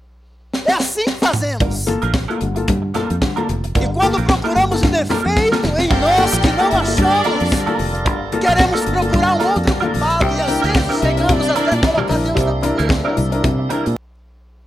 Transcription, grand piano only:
1.61 G2 D3
1.87 A#3 F4 A4
2.02 F4 A4
2.29 A#3 F4 A4
2.42 G2 D3
2.57 A#3 F4 A4
2.69 G2 D3
2.95 A#3 F4 A4
3.11 F4 A4
3.22 G2 D3
3.37 A#3 F4 A4
3.49 F4 A4
3.76 G2 D3
4.02 A#3 F4 A4
4.17 F4 A4
4.43 A#3 F4 A4
4.55 G2 D3
4.71 A#3 F4 A4
4.84 G2 D3
5.09 A#3 F4 A4
5.24 F4 A4
5.36 G2 D3
5.52 A#3 F4 A4
5.64 F4 A4
5.91 G2 D3
6.17 A#3 F4 A4
6.33 F4 A4
6.60 A#3 F4 A4
6.72 G2 D3
6.87 A#3 F4 A4
7.00 G2 D3
7.26 A#3 F4 A4
7.42 F4 A4
7.53 G2 D3
7.68 A#3 F4 A4
7.80 F4 A4
8.07 G2 D3
8.33 A#3 F4 A4
8.48 F4 A4
8.75 A#3 F4 A4
8.86 G2 D3
9.01 A#3 F4 A4
9.14 G2 D3
9.40 A#3 F4 A4
9.56 F4 A4
9.68 G2 D3
9.83 A#3 F4 A4
9.95 F4 A4
10.22 C3 G3
10.48 D4 E4 A#4
10.64 E4 A#4
10.90 D4 E4 A#4
11.02 C3 G3
11.17 D4 E4 A#4
11.28 C3 G3
11.55 D4 E4 A#4
11.71 E4 A#4
11.82 E4 A#4
11.97 C3 G3
12.09 D4 E4 A#4
12.35 C3 G3
12.62 D4 E4 A#4
12.78 E4 A#4
13.04 D4 E4 A#4
13.17 C3 G3
13.32 D4 E4 A#4
13.44 C3 G3
13.70 D4 E4 A#4
13.86 E4 A#4

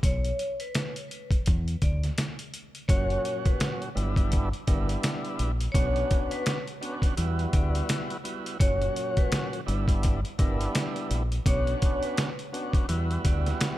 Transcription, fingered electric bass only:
0.03 B1
1.48 E2
1.82 D2
2.89 F#1
3.97 G1
4.68 G1
5.40 A#1
5.75 B1
7.18 E2
7.54 D2
8.61 F#1
9.68 G1
10.39 G1
11.11 A#1
11.46 B1
12.89 E2
13.25 D2

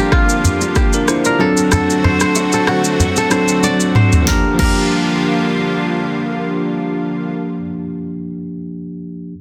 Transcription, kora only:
Already playing: A#4
0.00 G4
0.13 F4
0.76 G4
1.26 A#4
1.40 A4
1.72 A4
2.04 C5
2.22 C5
2.54 A4
2.68 F#4
3.18 A4
3.32 C5
3.64 D5
3.96 C5
4.28 A#4
4.59 A#4

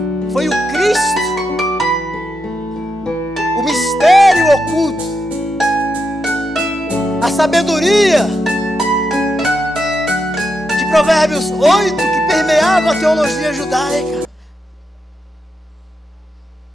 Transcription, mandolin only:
Already playing: F#5
0.51 G#5
0.74 F#5
0.95 A5
1.16 B5
1.37 C#6
1.59 D6
1.80 B5
3.36 A5
3.69 B5
4.00 G#5
4.31 A5
5.60 G#5
6.24 F#5
6.56 E5
8.46 A5
8.80 B5
9.11 G#5
9.39 E5
9.45 F#5
9.76 E5
10.07 F#5
10.34 F#5 G#5
10.69 A5
11.66 B5
11.99 A5
12.30 F#5
12.62 E5
12.92 F#5
13.24 G#5

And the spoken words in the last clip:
foi o Cristo, o mistério oculto, a sabedoria de Provérbios 8 que permeava a teologia judaica.